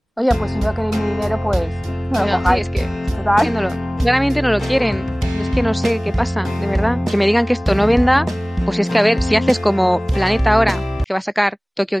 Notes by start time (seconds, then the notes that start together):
0.31 F1 F2 C3 F3 A3 C4 F4, kick, closed hi-hat
0.61 F1 F3 A3 C4 F4, kick, closed hi-hat
0.92 F2 C3 F3 A3 C4 F4, cross-stick, closed hi-hat
1.22 F1, closed hi-hat
1.53 F1 F3 A3, kick, closed hi-hat
1.57 C4 F4
1.84 F1 C4 F4, closed hi-hat
1.88 F3 A3
2.14 F2 C3 F3, cross-stick, closed hi-hat
2.18 A3 C4 F4
2.46 F1 A3 C4 F4, kick, closed hi-hat
2.50 F3
2.76 F1 F2 C3 F3 A3 C4, kick, closed hi-hat
2.81 F4
3.08 F1 A3 C4 F4, kick, closed hi-hat
3.13 F3
3.37 F2 C3 F3 A3 C4 F4, snare, closed hi-hat
3.70 closed hi-hat
3.97 C2 F3 A3 C4 F4, kick, closed hi-hat
4.29 F3 A3 C4 F4, closed hi-hat
4.59 F2 C3 F3 A3 C4 F4, snare
4.77 high tom
4.90 F3 A3 C4 F4, mid tom
5.08 floor tom
5.21 F2 C3 F3 A3 C4 F4, kick, crash
5.53 F2, kick
5.83 F3 A3 C4 F4, snare, open hi-hat
6.14 F2 F3 A3 C4 F4, kick
6.45 F2 C3 F3 A3 C4 F4, open hi-hat
6.75 F2, kick
7.06 F3 A3 C4 F4, snare, open hi-hat
7.66 D2 F2 C3 F3 A3 C4 F4, kick, open hi-hat
7.97 F2, kick
8.27 F3 A3 C4 F4, snare, open hi-hat
8.57 F3 A3 C4 F4, kick
8.87 F2 C3 F3 A3 C4 F4, open hi-hat
9.18 F2, kick
9.48 F3 A3, snare, open hi-hat
9.52 C4 F4
10.08 C2 C4, kick, open hi-hat
10.13 E4 G4 D5
10.25 snare
10.39 C2, kick
10.68 C4 E4, snare, open hi-hat
10.73 G4 D5
11.00 C2 D5, kick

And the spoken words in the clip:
oye, pues si no queréis mi dinero, pues no lo sí, es que Total. que no lo- claramente no lo quieren. Es que no sé qué pasa, de verdad. Que me digan que esto no venda, pues es que a ver, si haces como Planeta ahora, que va a sacar Tokyo